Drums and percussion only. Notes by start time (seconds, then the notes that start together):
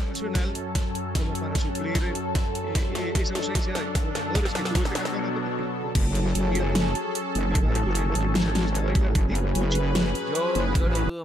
0.15 closed hi-hat
0.35 kick, snare, closed hi-hat
0.55 closed hi-hat
0.75 kick, snare, closed hi-hat
0.95 closed hi-hat
1.15 kick, snare, closed hi-hat
1.35 closed hi-hat
1.55 kick, snare, closed hi-hat
1.75 closed hi-hat
1.95 kick, snare, closed hi-hat
2.15 closed hi-hat
2.35 kick, snare, closed hi-hat
2.55 closed hi-hat
2.75 kick, snare, closed hi-hat
2.95 snare, closed hi-hat
3.15 kick, snare, closed hi-hat
3.35 snare, closed hi-hat
3.55 kick, snare, closed hi-hat
3.75 snare, closed hi-hat
3.95 kick, snare, closed hi-hat
4.15 snare, closed hi-hat
4.35 kick, snare, closed hi-hat
4.45 snare
4.55 snare, closed hi-hat
4.65 snare
4.75 kick, snare, closed hi-hat
4.85 snare
4.95 snare, closed hi-hat
5.05 snare
5.95 kick, closed hi-hat, crash
6.15 closed hi-hat
6.35 closed hi-hat
6.55 closed hi-hat
6.75 snare, closed hi-hat
6.95 closed hi-hat
7.15 closed hi-hat
7.35 closed hi-hat
7.55 kick, closed hi-hat
7.75 closed hi-hat
7.95 closed hi-hat
8.15 closed hi-hat
8.35 snare, closed hi-hat
8.55 snare, closed hi-hat
8.75 closed hi-hat
8.95 kick, closed hi-hat
9.15 kick, closed hi-hat
9.35 closed hi-hat
9.55 closed hi-hat
9.75 closed hi-hat
9.95 snare, closed hi-hat
10.15 closed hi-hat
10.35 closed hi-hat
10.55 closed hi-hat
10.75 kick, closed hi-hat
10.95 closed hi-hat